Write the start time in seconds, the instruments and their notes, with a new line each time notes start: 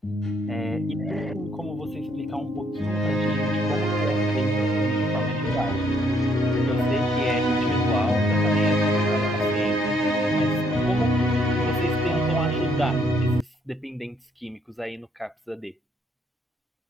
0.03 felt piano G#2
0.26 felt piano D#4
0.48 felt piano C4
0.71 felt piano D#3
0.94 felt piano C4
1.16 felt piano G#4
1.39 felt piano C4
1.61 felt piano D#4
1.85 felt piano C4
2.08 felt piano C#4
2.32 felt piano C4
2.55 felt piano G#4
2.78 cello section G#2, felt piano G#2, cello D#4, viola section G#4 C5, violin section C5 D#5
3.03 felt piano D#3
3.25 felt piano C4
3.47 felt piano D#4
3.70 cello F4, felt piano G#4
3.92 felt piano C5
4.14 cello D#4, viola section D#4 G#4, felt piano D#5
4.36 felt piano C5
4.58 felt piano D#4, viola section A#4
4.80 felt piano C4
5.02 felt piano D#3, viola section C5
5.24 felt piano C4
5.45 felt piano B1, cello section B2, cello C#4, viola section B4, violin section D#5
5.68 felt piano F#2
5.90 felt piano B3, viola section G#4
6.13 felt piano D#4
6.33 felt piano F#4, viola section A#4
6.56 felt piano B4
6.77 cello B3, viola section D#4 B4, violin section D#5 F#5, felt piano D#5
6.99 felt piano B4
7.22 felt piano D#4
7.44 felt piano B3
7.66 felt piano F#2
7.88 felt piano B3
8.07 cello section G#2, felt piano G#2, cello D#4, viola section G#4 C5, violin section D#5
8.31 felt piano D#3
8.54 felt piano C4
8.74 felt piano D#4
8.96 cello F4, felt piano G#4
9.18 felt piano C5
9.39 cello D#4, viola section G#4 C5, violin section D#5, felt piano D#5
9.63 felt piano C5
9.85 felt piano D#4
10.07 felt piano C4
10.30 felt piano D#3
10.52 felt piano C4
10.72 felt piano B1, cello section B2, cello B3, viola section F#4 B4, violin section D#5
10.97 felt piano F#2
11.19 felt piano B3
11.43 felt piano D#4
11.65 felt piano F#4
11.88 felt piano B4
12.09 cello section D#3, felt piano D#5
12.34 felt piano B4
12.55 cello section C#3, felt piano D#4
12.79 felt piano B3
13.00 felt piano F#2, cello section B2
13.24 felt piano B3